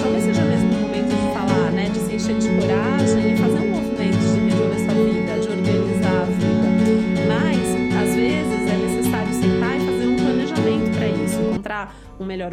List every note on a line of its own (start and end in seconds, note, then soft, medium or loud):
0.00 0.18 A2 medium
0.00 0.18 E3 medium
0.00 0.18 F#3 loud
0.00 0.18 A3 loud
0.00 0.18 C#4 loud
0.00 0.16 A4 loud
0.17 0.34 F#3 medium
0.17 0.34 A3 soft
0.17 0.34 C#4 medium
0.17 0.34 A4 medium
0.34 0.56 A2 medium
0.34 0.56 E3 medium
0.34 0.57 F#3 medium
0.34 0.56 A3 medium
0.34 0.56 C#4 medium
0.34 0.55 A4 medium
0.56 0.71 F#3 medium
0.56 0.73 A3 medium
0.56 0.72 C#4 medium
0.56 0.72 A4 medium
0.72 0.94 G#3 medium
0.72 0.94 B3 medium
0.72 0.94 C#4 medium
0.72 0.92 G#4 medium
0.94 1.09 B3 medium
0.94 1.10 C#4 medium
0.94 1.09 G#4 medium
1.10 1.32 E3 loud
1.10 1.32 G#3 medium
1.10 1.32 B3 loud
1.10 1.32 C#4 medium
1.10 1.30 G#4 loud
1.32 1.49 B3 medium
1.32 1.48 C#4 medium
1.32 1.47 G#4 medium
1.48 1.69 A2 loud
1.48 1.70 E3 loud
1.48 1.70 F#3 medium
1.48 1.70 A3 loud
1.48 1.69 C#4 loud
1.48 1.68 A4 loud
1.69 1.85 F#3 soft
1.69 1.85 A3 medium
1.69 1.86 C#4 medium
1.69 1.85 A4 medium
1.85 2.07 A2 medium
1.85 2.07 E3 medium
1.85 2.08 F#3 medium
1.85 2.08 A3 medium
1.85 2.07 C#4 medium
1.85 2.06 A4 medium
2.07 2.21 F#3 medium
2.07 2.22 A3 medium
2.07 2.23 C#4 medium
2.07 2.23 A4 medium
2.22 2.45 F#3 medium
2.22 2.45 A3 medium
2.22 2.45 C#4 medium
2.22 2.43 A4 medium
2.44 2.60 F#3 medium
2.44 2.61 A3 medium
2.44 2.61 C#4 medium
2.44 2.61 A4 medium
2.60 2.82 A2 medium
2.60 2.83 E3 medium
2.60 2.83 F#3 medium
2.60 2.83 A3 medium
2.60 2.82 C#4 medium
2.60 2.81 A4 medium
2.82 2.98 F#3 soft
2.82 2.98 A3 medium
2.82 2.99 C#4 medium
2.82 2.98 A4 medium
2.98 3.20 A2 medium
2.98 3.21 E3 loud
2.98 3.21 F#3 loud
2.98 3.21 A3 loud
2.98 3.20 C#4 loud
2.98 3.19 A4 loud
3.20 3.36 F#3 soft
3.20 3.36 A3 medium
3.20 3.36 C#4 medium
3.20 3.36 A4 medium
3.36 3.58 A2 medium
3.36 3.58 E3 medium
3.36 3.59 F#3 medium
3.36 3.59 A3 medium
3.36 3.58 C#4 medium
3.36 3.57 A4 medium
3.58 3.73 F#3 soft
3.58 3.74 A3 medium
3.58 3.75 C#4 medium
3.58 3.74 A4 medium
3.74 3.96 F#3 medium
3.74 3.97 A3 medium
3.74 3.96 C#4 medium
3.74 3.95 A4 medium
3.96 4.12 F#3 medium
3.96 4.12 A3 medium
3.96 4.13 C#4 medium
3.96 4.12 A4 medium
4.12 4.34 A2 medium
4.12 4.34 E3 medium
4.12 4.34 F#3 medium
4.12 4.34 A3 loud
4.12 4.33 C#4 medium
4.12 4.32 A4 medium
4.33 4.50 F#3 soft
4.33 4.50 A3 soft
4.33 4.50 C#4 medium
4.33 4.50 A4 medium
4.50 4.72 A2 loud
4.50 4.72 E3 medium
4.50 4.72 F#3 medium
4.50 4.73 A3 loud
4.50 4.72 C#4 loud
4.50 4.71 A4 loud
4.72 4.88 F#3 medium
4.72 4.89 A3 medium
4.72 4.88 C#4 medium
4.72 4.88 A4 medium
4.89 5.10 A2 medium
4.89 5.10 E3 medium
4.89 5.11 F#3 medium
4.89 5.11 A3 medium
4.89 5.10 C#4 medium
4.89 5.09 A4 medium
5.11 5.25 F#3 soft
5.11 5.26 A3 medium
5.11 5.27 C#4 medium
5.11 5.26 A4 medium
5.27 5.48 F#3 medium
5.27 5.49 A3 medium
5.27 5.49 C#4 medium
5.27 5.48 A4 medium
5.49 5.64 F#3 medium
5.49 5.65 A3 medium
5.49 5.65 C#4 medium
5.49 5.64 A4 medium
5.64 5.86 A2 medium
5.64 5.86 E3 medium
5.64 5.87 F#3 medium
5.64 5.87 A3 medium
5.64 5.86 C#4 loud
5.64 5.85 A4 medium
5.86 6.02 F#3 medium
5.86 6.02 A3 medium
5.86 6.02 C#4 medium
5.86 6.02 A4 medium
6.02 6.24 A2 medium
6.02 6.24 E3 medium
6.02 6.24 F#3 medium
6.02 6.24 A3 medium
6.02 6.23 C#4 loud
6.02 6.22 A4 loud
6.23 6.39 F#3 medium
6.23 6.40 A3 medium
6.23 6.40 C#4 medium
6.23 6.39 A4 medium
6.39 6.61 A2 medium
6.39 6.62 E3 medium
6.39 6.62 F#3 medium
6.39 6.62 A3 medium
6.39 6.62 C#4 medium
6.39 6.61 A4 medium
6.62 6.77 F#3 medium
6.62 6.78 A3 medium
6.62 6.78 C#4 medium
6.62 6.77 A4 medium
6.78 7.00 F#3 medium
6.78 7.00 A3 medium
6.78 6.99 C#4 medium
6.78 6.98 A4 medium
6.99 7.15 F#3 medium
6.99 7.15 A3 medium
6.99 7.16 C#4 medium
6.99 7.15 A4 medium
7.15 7.37 A2 medium
7.15 7.37 E3 medium
7.15 7.37 F#3 medium
7.15 7.38 A3 medium
7.15 7.37 C#4 medium
7.15 7.36 A4 medium
7.37 7.52 F#3 soft
7.37 7.53 A3 medium
7.37 7.54 C#4 medium
7.37 7.53 A4 medium
7.53 7.75 D3 medium
7.53 7.75 F#3 medium
7.53 7.75 B3 loud
7.53 7.75 F#4 loud
7.53 7.73 A4 loud
7.74 7.90 B3 soft
7.74 7.91 F#4 medium
7.74 7.90 A4 medium
7.90 8.12 D3 medium
7.90 8.12 F#3 medium
7.90 8.13 B3 medium
7.90 8.12 F#4 medium
7.90 8.10 A4 medium
8.12 8.29 B3 medium
8.12 8.29 F#4 medium
8.12 8.28 A4 medium
8.28 8.50 F#3 medium
8.28 8.51 B3 medium
8.28 8.51 F#4 medium
8.28 8.49 A4 medium
8.50 8.67 B3 medium
8.50 8.67 F#4 medium
8.50 8.66 A4 medium
8.67 8.88 D3 medium
8.67 8.89 F#3 medium
8.67 8.89 B3 medium
8.67 8.89 F#4 medium
8.67 8.87 A4 loud
8.88 9.04 B3 soft
8.88 9.04 F#4 medium
8.88 9.04 A4 medium
9.04 9.26 D3 medium
9.04 9.26 F#3 loud
9.04 9.26 B3 medium
9.04 9.26 F#4 loud
9.04 9.24 A4 loud
9.25 9.41 B3 soft
9.25 9.41 F#4 medium
9.25 9.42 A4 medium
9.41 9.63 D3 medium
9.41 9.64 F#3 medium
9.41 9.64 B3 medium
9.41 9.63 F#4 medium
9.41 9.62 A4 medium
9.63 9.78 B3 medium
9.63 9.79 F#4 medium
9.63 9.79 A4 medium
9.78 10.01 F#3 medium
9.78 10.02 B3 medium
9.78 10.01 F#4 medium
9.78 9.99 A4 medium
10.01 10.17 B3 medium
10.01 10.18 F#4 medium
10.01 10.17 A4 medium
10.17 10.40 D3 medium
10.17 10.40 F#3 medium
10.17 10.40 B3 medium
10.17 10.40 F#4 medium
10.17 10.38 A4 medium
10.40 10.56 B3 soft
10.40 10.56 F#4 medium
10.40 10.56 A4 medium
10.55 10.77 A2 medium
10.55 10.78 E3 medium
10.55 10.78 F#3 loud
10.55 10.78 A3 medium
10.55 10.77 C#4 loud
10.55 10.76 A4 loud
10.77 10.93 F#3 soft
10.77 10.93 A3 medium
10.77 10.93 C#4 medium
10.77 10.93 A4 medium
10.92 11.15 A2 medium
10.92 11.15 E3 medium
10.92 11.16 F#3 medium
10.92 11.15 A3 medium
10.92 11.14 C#4 medium
10.92 11.13 A4 medium
11.14 11.29 F#3 medium
11.14 11.30 A3 medium
11.14 11.31 C#4 medium
11.14 11.31 A4 medium
11.30 11.53 F#3 medium
11.30 11.53 A3 medium
11.30 11.52 C#4 medium
11.30 11.51 A4 medium
11.52 11.57 C#4 medium
11.52 11.57 A4 medium